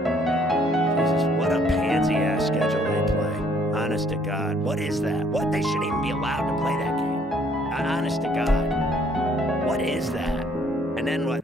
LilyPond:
<<
  \new Staff \with { instrumentName = "Grand piano" } { \time 3/4 \key cis \minor \tempo 4 = 127 <cis'' e''>8 <dis'' fis''>8 <e'' gis''>8 fis''16 dis''16 <cis'' e''>4 | <a' dis''>8 e''16 gis''16 fis''16 dis''16 <cis'' e''>8 <a' dis''>8 <a' cis''>8 | <gis' bis'>2.~ | <gis' bis'>2 <dis'' gis''>8 bis''16 dis'''16 |
<gis'' cis'''>8 b''16 gis''16 <e'' a''>8 <gis'' b''>8 <fis'' a''>4 | <e'' gis''>8 b''16 a''16 <e'' gis''>8. e''16 fis''16 dis''16 <cis'' e''>8 | fis''16 a''16 <e'' gis''>8 fis''16 dis''16 e''16 cis''16 <bis' dis''>4~ | <bis' dis''>4. r4. | }
  \new Staff \with { instrumentName = "Grand piano" } { \clef bass \time 3/4 \key cis \minor e,4 <e gis cis'>4 <e gis cis'>4 | fis,4 <dis a dis'>4 <dis a dis'>4 | gis,4 <dis gis dis'>4 <dis gis dis'>4 | gis,4 <dis gis dis'>4 <dis gis dis'>4 |
cis,4 <e gis cis'>4 <e gis cis'>4 | cis,4 <e gis cis'>4 <e gis cis'>4 | dis,4 <fis gis bis>4 <fis gis bis>4 | e,4 <e gis cis'>4 <e gis cis'>4 | }
>>